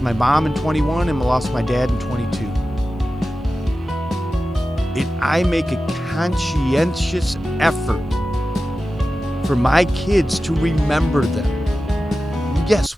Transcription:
Already playing: F#1 F#2 F#3 A3 C#4 F#4
0.11 F#2 F#3 A3 C#4 F#4, closed hi-hat
0.33 F#1 A3 C#4 F#4 A4, closed hi-hat
0.56 F#1 F#3 A3 C#4 F#4, snare, closed hi-hat
0.78 A1 C#4 B4, kick, closed hi-hat
1.00 F#1 F#3 A4, kick, closed hi-hat
1.22 F#1 A3 C#4 F#4, kick, closed hi-hat
1.44 A1 F#3 A3 C#4 F#4 A4, snare, closed hi-hat
1.67 G#1 A3 C#4 F#4 C#5, open hi-hat
1.88 F#1 F#2 F#3 A3 C#4 F#4, kick, closed hi-hat
2.10 F#1 A3 C#4 F#4, closed hi-hat
2.32 F#1 F#3 A3 C#4 F#4, snare, closed hi-hat
2.55 C#2 C#4, kick, closed hi-hat
2.78 A1 F#3, kick, closed hi-hat
3.00 F#1 A3 C#4 F#4, kick, closed hi-hat
3.21 F#3 A3 C#4 F#4, snare, closed hi-hat
3.44 F#1 A3 C#4 F#4, kick, open hi-hat
3.66 E2 E3 B3 E4 F#4, kick, closed hi-hat, tambourine
3.88 E2 B3 E4 F#4 B4, closed hi-hat, tambourine
4.11 F#2 E3 B3 E4 F#4, snare, closed hi-hat, tambourine
4.32 E2 E4 C#5, kick, closed hi-hat, tambourine
4.55 E2 B3 D#5, kick, closed hi-hat, tambourine
4.78 F#2 B3 E4 F#4 E5, kick, closed hi-hat, tambourine
4.99 E2 E3 B3 E4 F#4, snare, closed hi-hat, tambourine
5.22 F#2 B3 E4 F#4, open hi-hat, tambourine
5.43 E2 E3 B3 E4 F#4 D#5, kick, closed hi-hat, tambourine
5.66 E2 B3 E4 F#4, closed hi-hat, tambourine
5.88 B2 E3 B3 E4 F#4 C#5, snare, closed hi-hat, tambourine
6.09 G#2 E4, closed hi-hat, tambourine
6.32 F#2 B3 B4, kick, closed hi-hat, tambourine
6.55 D#2 B3 E4 F#4, kick, snare, closed hi-hat, tambourine
6.77 E3 B3 E4 F#4, snare, closed hi-hat, tambourine
7.00 E2 B3 E4 F#4, kick, open hi-hat, tambourine
7.22 F#1 F#2 F#3 A3 C#4 F#4, kick, closed hi-hat
7.44 F#1 A3 C#4 F#4, closed hi-hat, tambourine
7.66 A1 F#3 A3 C#4 F#4, snare, closed hi-hat, tambourine
7.88 F#1 C#4 A4, kick, closed hi-hat, tambourine
8.11 F#1 F#3 B4, kick, closed hi-hat, tambourine
8.33 G#1 A3 C#4 F#4, kick, closed hi-hat, tambourine
8.55 F#1 F#3 A3 C#4 F#4, snare, closed hi-hat, tambourine
8.78 G#1 A3 C#4 F#4, open hi-hat, tambourine
8.99 F#1 F#2 F#3 A3 C#4 F#4 C#5, kick, closed hi-hat
9.22 F#1 A3 C#4 F#4, closed hi-hat, tambourine
9.44 C#2 F#3 A3 C#4 F#4, snare, closed hi-hat, tambourine
9.66 A1 C#4, kick, closed hi-hat, tambourine
9.88 F#1 F#3, kick, closed hi-hat, tambourine
10.11 E1 A3 C#4 F#4, kick, closed hi-hat, tambourine
10.33 F#3 A3 C#4 F#4, snare, closed hi-hat, tambourine
10.56 B1 A3 C#4 F#4, kick, open hi-hat
10.77 C#2 C#3 E3 G#3 D#4 G#4, kick, crash, tambourine
11.00 C#2 E3 G#3 B3 D#4, kick, hi-hat pedal, open hi-hat, tambourine
11.22 E2 C#3 E3 G#3 C#4 D#4, snare, hi-hat pedal, open hi-hat, tambourine
11.44 C#2 E3 G#3 A3 D#4 G#4, kick, hi-hat pedal, open hi-hat, tambourine
11.66 C#2 C#3 E3 G#3 C#4 D#4, kick, hi-hat pedal, open hi-hat, tambourine
11.88 D#2 G#3 G#4, kick, snare, hi-hat pedal, open hi-hat, tambourine
12.11 C#2 C#3 E3 G#3 D#4, snare, hi-hat pedal, open hi-hat, tambourine
12.33 D#2 B3 G#4, hi-hat pedal, open hi-hat, tambourine
12.55 F#1 F#2 C#3 F#3 A3 C#4 F#4, kick, hi-hat pedal, open hi-hat
12.78 F#1 F#3 A3 C#4, kick, hi-hat pedal, open hi-hat, tambourine

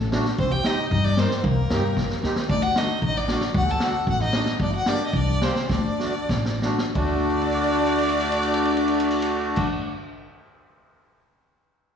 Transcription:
Already playing: A1
0.12 A3 D4 F#4, snare
0.25 snare
0.38 C2 C4 C5, kick
0.52 G4 G5
0.64 C4 D#4 G4 D#5, snare
0.91 G2 D#4 D#5, kick
1.04 D5, snare
1.17 C4 D#4 A#4 C5, snare
1.31 snare
1.38 C5
1.44 C2 A#3 A#4, kick
1.70 G2 C4 D#4 G4, snare
1.96 F#2, kick, snare
2.10 snare
2.23 D#2 C4 D#4 G4, snare
2.36 snare
2.48 D2 D4 D5, kick
2.52 D4 D#4
2.62 F#4 F#5
2.76 A3 D4 D#4 F#4 D#5, snare
3.02 A1 D#4 D#5, kick
3.15 D5, snare
3.28 A3 D4 F#4, snare
3.41 snare
3.54 D2 F#4 F#5, kick
3.67 A4, snare
3.71 A5
3.80 A3 D4 F#4 F#5, snare
4.07 A1 F#4 F#5, kick
4.20 D#4 D#5, snare
4.33 A3 D4 F#4, snare
4.46 snare
4.60 G1 D4 D5, kick
4.73 F#4 F#5
4.86 A#3 D4 G4 D5, snare
5.07 D#5
5.13 C2 D4 D5, kick
5.41 A#3 C4 D4 G4 C5, snare
5.56 snare
5.69 D2 D4 D5, kick, snare
5.98 A3 D4 F#4, snare
6.29 A1, kick, snare
6.45 snare
6.62 A3 D4 F#4, snare
6.78 snare
6.95 D2 A3 D4 F#4 D5, kick, crash
7.30 crash
7.41 ride
7.52 crash
7.64 ride
7.75 crash
7.87 ride
7.98 crash
8.09 ride
8.21 crash
8.32 ride
8.43 crash
8.54 ride
8.65 crash
8.77 ride
8.88 crash
9.00 ride
9.11 crash
9.22 ride
9.56 kick, crash

